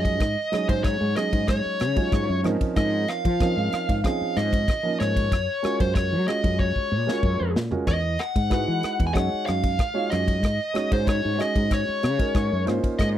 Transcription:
Already playing: F#2 F3 G#3 C#4 D#4 G#4 D#5
0.05 kick, ride
0.20 G#2, kick, cross-stick, ride
0.52 F#3 G#3 C#4 D#4 G#4, muted fretless electric bass stroke, cross-stick, ride
0.69 G#2 C5, kick, ride
0.84 C#5, kick, cross-stick, ride
1.01 G#2
1.16 F#3 G#3 C#4 D#4 G#4 D#5, cross-stick, ride
1.33 G#2, kick, ride
1.48 C#5, kick, cross-stick, ride
1.65 muted fretless electric bass stroke
1.80 C#3, cross-stick, ride
1.96 F#3 G#3 C#4 D#4 F4, kick, ride
2.12 G#2, kick, cross-stick, ride
2.29 F#2
2.44 G#2 F3 C4 C#4 D#4 A#4, cross-stick, ride
2.61 muted fretless electric bass stroke, kick, ride
2.76 G#2 D#5, kick, cross-stick, ride
3.08 F5, cross-stick, ride
3.25 F3, kick, ride
3.40 F3 C4 C#4 D#4 A#4, kick, cross-stick, ride
3.57 G#2
3.73 muted fretless electric bass stroke, cross-stick, ride
3.89 G#2, kick, ride
4.04 F3 C4 C#4 D#4 G#4 F5, kick, cross-stick, ride
4.21 muted fretless electric bass stroke
4.36 G#2 D#5, cross-stick, ride
4.53 kick, ride
4.68 kick, cross-stick, ride
4.83 F3 A#3 C#4 D#4 A#4
5.00 G#2 C#5, cross-stick, ride
5.16 kick, ride
5.32 F#2, kick, cross-stick, ride
5.63 G#3 C#4 F4 F#4 A#4, muted fretless electric bass stroke, cross-stick, ride
5.80 F#2 C5, kick, ride
5.95 C#5, kick, cross-stick, ride
6.12 F#3
6.26 G#3 C#4 F4 F#4 G#4 D#5, cross-stick, ride
6.44 F#2, kick, ride
6.59 C#5, kick
6.76 muted fretless electric bass stroke, kick
6.91 A#2
7.06 G#3 C#4 F4 F#4 A#4, snare
7.23 F#2, kick
7.40 F2
7.55 A#2, snare
7.71 G#3 C#4 F4 F#4 A#4, muted fretless electric bass stroke, floor tom
7.87 E2 D#5, kick, cross-stick, ride
8.19 F#5, cross-stick, ride
8.36 G#2, kick, ride
8.50 G#3 D#4 E4 F#4 B4, kick, cross-stick, ride
8.68 E3
8.83 muted fretless electric bass stroke, cross-stick, ride
9.00 E2, kick, ride
9.07 G#5
9.13 F#2 G#3 D#4 F#4 G#4 C#5 F#5, kick, cross-stick, ride
9.33 muted fretless electric bass stroke
9.46 F#2 F5, cross-stick, ride
9.63 kick, ride
9.79 kick, cross-stick, ride
9.94 G#3 D#4 F4 F#4 C#5
10.10 F#2 D#5, cross-stick, ride
10.28 kick, ride
10.43 G#2, kick, cross-stick, ride
10.74 G#3 C#4 D#4 F#4 C#5, muted fretless electric bass stroke, cross-stick, ride
10.92 G#2 C5, kick, ride
11.07 C#5, kick, cross-stick, ride
11.25 G#2
11.38 G#3 C#4 D#4 F#4 D#5, cross-stick, ride
11.56 G#2, kick, ride
11.71 C#5, kick, cross-stick, ride
11.88 muted fretless electric bass stroke
12.03 C#3, cross-stick, ride
12.18 G#3 C#4 D#4 F#4 A#4, kick, ride
12.35 G#2, kick, cross-stick, ride
12.52 F#2
12.66 G#2 A#3 C#4 D#4 F4 C5, cross-stick, ride
12.84 kick, ride
12.99 G#2 D#5, kick, cross-stick, ride

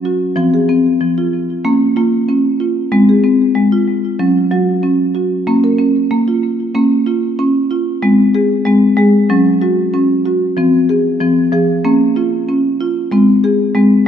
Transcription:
0.05 F#4
0.36 F3 C4
0.54 G#4
0.69 C4
1.01 F3
1.18 F4
1.65 A#3 C#4
1.96 A#3 F4
2.29 C#4
2.60 F4
2.92 G#3 C4
3.09 G#4
3.24 C4
3.55 G#3
3.72 F4
4.19 F#3 C#4
4.51 F#3 F#4
4.83 C#4
5.15 F#4
5.47 A#3 C#4
5.64 A#4
5.78 C#4
6.11 A#3
6.28 F4
6.75 A#3 C#4
7.07 F4
7.39 C#4
7.71 F4
8.03 G#3 C4
8.35 G#4
8.65 G#3 C4
8.97 G#3 G#4
9.30 F#3 C#4
9.62 F#4
9.94 C#4
10.26 F#4
10.57 F3 C4
10.89 G#4
11.20 F3 C4
11.52 F3 G#4
11.85 A#3 C#4
12.16 F4
12.49 C#4
12.80 F4
13.12 G#3 C4
13.44 G#4
13.75 G#3 C4

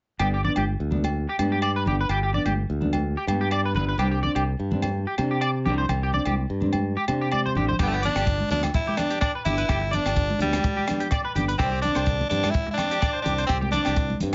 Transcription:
0.19 G1 G3 B3 D4 G4, low agogo
0.34 G4
0.44 B3 D4 D5, low conga
0.56 G1 G4, high conga, low agogo
0.80 D2
0.91 B3 D4, high conga, low conga
1.04 high conga, low agogo
1.29 G4
1.39 G2 B3 D4, high conga, low agogo
1.52 G4
1.62 D5, low agogo
1.76 B4
1.85 G1 B3 D4 G4, low conga
2.01 B4
2.09 G1 G4, low agogo
2.23 G4
2.33 B3 D4 D5, low conga
2.45 G1 G4, high conga, low agogo
2.70 D2
2.81 B3 D4, high conga, low conga
2.93 high conga, low agogo
3.17 G4
3.27 G2 B3, high conga, low agogo
3.41 G4
3.51 D5, low agogo
3.65 B4
3.75 G1 B3 D4 B4, low conga
3.89 B4
3.98 C2 G3 C4 D4 G4, low agogo
4.11 G4
4.23 C4 D4 D5, low conga
4.35 C2 G4, low agogo
4.59 G2
4.71 C4 D4, high conga, low conga
4.82 high conga, low agogo
5.07 G4
5.18 C3 C4 D4, high conga, low agogo
5.31 G4
5.41 D5, low agogo
5.65 C2 C4 D4 G4, low conga
5.78 C5
5.89 C2, muted clean electric guitar stroke, low conga, low agogo
6.03 G4
6.13 C4 D4 D5, low conga
6.25 C2 G4, high conga, low agogo
6.50 G2
6.60 C4 D4, high conga, low conga
6.73 high conga, low agogo
6.97 G4
7.08 C3 C4 D4, high conga, low agogo
7.21 G4
7.32 D5, high conga, low agogo
7.46 C5, high conga
7.55 A1 C4 D4 G4, low conga
7.69 C5, low conga
7.79 G1 G3 B3 D4 G4, kick, cross-stick, crash, low agogo
7.86 A3
7.92 B3 G4
8.02 B3 D4 D5, closed hi-hat, low conga
8.16 G1 G4, cross-stick, closed hi-hat, low agogo
8.27 kick, closed hi-hat
8.40 high conga
8.50 D2 B3 D4, closed hi-hat, low conga
8.63 cross-stick, closed hi-hat, high conga, low agogo
8.74 E4, kick, closed hi-hat, high conga
8.87 G4, high conga
8.97 B3 D4, cross-stick, closed hi-hat, low conga, low agogo
9.10 G4, closed hi-hat
9.21 D4 D5, kick, cross-stick, closed hi-hat, low agogo
9.35 B4
9.45 G1 B3 D4 E4 G4, closed hi-hat, low conga
9.58 B4, closed hi-hat
9.69 G1 G4, kick, cross-stick, closed hi-hat, low agogo
9.82 muted clean electric guitar stroke
9.91 B3 D4 D5, closed hi-hat, low conga
10.05 G1, cross-stick, closed hi-hat, low agogo
10.16 kick, closed hi-hat
10.30 high conga
10.39 D2 G3 B3 D4, closed hi-hat, low conga
10.53 cross-stick, closed hi-hat, high conga, low agogo
10.64 kick, closed hi-hat, high conga
10.77 G4, high conga
10.87 B3 D4, cross-stick, closed hi-hat, low conga, low agogo
11.00 G4, closed hi-hat
11.11 D5, kick, cross-stick, closed hi-hat, low agogo
11.25 B4
11.35 G1 B3 D4 G4, closed hi-hat, low conga
11.48 B4, closed hi-hat
11.58 C2 G3 C4 D4 G4, kick, cross-stick, closed hi-hat, low agogo
11.72 G4
11.81 D4 D5, closed hi-hat, low conga
11.86 C4
11.95 C2 C5, cross-stick, closed hi-hat, low agogo
12.06 kick, closed hi-hat
12.21 high conga
12.29 G2 C4 D4, closed hi-hat, low conga
12.43 cross-stick, closed hi-hat, high conga, low agogo
12.50 E4, closed hi-hat
12.55 kick
12.67 muted clean electric guitar stroke, high conga
12.71 D4 E4
12.78 C4 D4, cross-stick, closed hi-hat, low conga, low agogo
12.91 G4, closed hi-hat
13.01 D5, kick, cross-stick, closed hi-hat, low agogo
13.13 C5
13.22 C2 D4 G4, closed hi-hat, low conga
13.27 C4 D4
13.38 C5, closed hi-hat
13.47 C2 C4 G4, kick, cross-stick, closed hi-hat, low agogo
13.61 G4, high conga
13.72 C4 D4 D5, closed hi-hat, low conga
13.85 C2 G4, cross-stick, closed hi-hat, low agogo
13.96 kick, closed hi-hat
14.10 high conga
14.20 G2 C4 D4, closed hi-hat, low conga

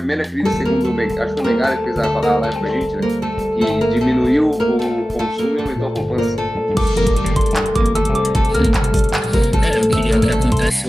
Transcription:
0.42 G3 A3 G4 A4
0.48 A#4
0.65 A#3 A#4
0.85 A3 A4
1.41 G3 A#3 G4 A4 A#4
1.47 C5
1.64 A3 A4
2.03 A3 A4
2.23 A#3 A#4
2.43 A3 A4
2.60 G3 G4 A4
2.65 D5
2.99 G3 A#3 G4 A4 A#4
3.05 C5
3.22 A3 A4
3.58 A3 A4 C5
3.64 E5
3.81 A#3 A#4
4.01 A3 A4
4.57 A3 A#3 A4 A#4 C5
4.62 E5
4.79 A3 A4
5.19 A3 A4
5.39 A#3 A#4
5.58 A3 A4
5.76 A#2 F4 C5
5.81 D5
6.15 A#3 F4 A#4 C5
6.19 A#3 D5
6.38 A3 A4
6.74 G1 G3 A3 G4 A4 D6, kick, closed hi-hat, crash, impact
6.79 A#4
6.87 closed hi-hat
6.97 A#3 A#4, closed hi-hat
7.04 G1 G3 G4 A4, kick, closed hi-hat
7.09 D5
7.16 A3 A4, closed hi-hat
7.26 closed hi-hat
7.36 G1 C6, kick, closed hi-hat
7.41 closed hi-hat
7.46 closed hi-hat
7.51 closed hi-hat
7.56 clap, closed hi-hat
7.66 closed hi-hat
7.73 G1 G3 A#3 G4 A4 A#4 D6, kick, closed hi-hat
7.78 A#4
7.86 closed hi-hat
7.95 A3 A4 E6, closed hi-hat
8.05 closed hi-hat
8.12 G3 G4 A4 D6, closed hi-hat
8.18 C5
8.25 closed hi-hat
8.35 G1 A3 A4, kick, closed hi-hat
8.45 closed hi-hat
8.54 D2 A#3 A#4 F6, closed hi-hat
8.64 G1, kick, closed hi-hat
8.74 G1 A3 A4, clap, closed hi-hat
8.84 closed hi-hat
8.91 G1 G3 G4 A4, kick, closed hi-hat, open hi-hat
8.97 D5, closed hi-hat
9.04 closed hi-hat
9.09 closed hi-hat
9.14 clap, closed hi-hat
9.24 closed hi-hat
9.31 G1 G3 A#3 G4 A4 A#4, kick, closed hi-hat
9.36 C5
9.43 closed hi-hat
9.53 G1 A3 A4, kick, closed hi-hat
9.63 closed hi-hat
9.73 closed hi-hat
9.83 closed hi-hat
9.90 A1 A3 A4 C5 E6, kick, closed hi-hat
9.95 E5
10.03 closed hi-hat
10.12 A#3 A#4, closed hi-hat
10.20 A1 A3 A4 C5, kick, closed hi-hat
10.25 D5
10.32 A3 A4, closed hi-hat
10.42 closed hi-hat
10.52 A1 C6, kick, closed hi-hat
10.57 closed hi-hat
10.62 closed hi-hat
10.67 closed hi-hat

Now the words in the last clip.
primeira crise, segundo o acho que o Megara que fez a, a live com a gente, né? Que diminuiu o consumo e aumentou a poupança. É, é o que, é o que acontece